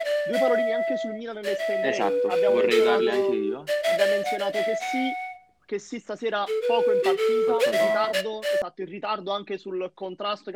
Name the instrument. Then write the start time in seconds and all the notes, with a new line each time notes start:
pan flute
0.05 D5
0.33 E5
1.44 D5
1.58 E5
2.00 B4
2.30 B4
2.71 A4
3.12 G4
3.68 D5
3.83 E5
3.98 D5
4.25 F#5
4.39 D5
4.53 E5
4.80 F#5
6.47 A4
6.61 B4
7.03 G4
7.17 A4
7.59 D5
7.72 E5
8.13 D5
8.43 D5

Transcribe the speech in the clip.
due paroline anche sul Milan nelle spenderei. Esatto, abbiamo vorrei darle anche io. Abbiamo menzionato che sì, che sì, stasera poco in partita, il ritardo, esatto, il ritardo anche sul contrasto che